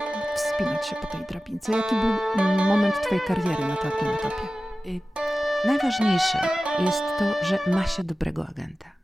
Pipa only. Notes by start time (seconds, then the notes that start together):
0.06 D4
0.13 D4
0.21 D4
0.28 D4
0.36 D4
0.45 D4
0.53 D4
0.60 D4
0.66 D4
0.75 D4
0.82 D4
0.88 D4
0.96 D4
1.03 D4
1.10 D4
1.65 B3
1.72 A3
2.38 D4
2.58 D4
3.46 A3
3.53 A3
3.61 A3
3.69 A3
3.76 A3
3.84 A3
3.90 A3
3.98 A3
4.05 A3
4.13 A3
4.19 A3
4.24 D4
4.30 B3
5.16 D4
6.01 F#4
6.43 E4
6.65 D4
6.86 D4
7.72 E4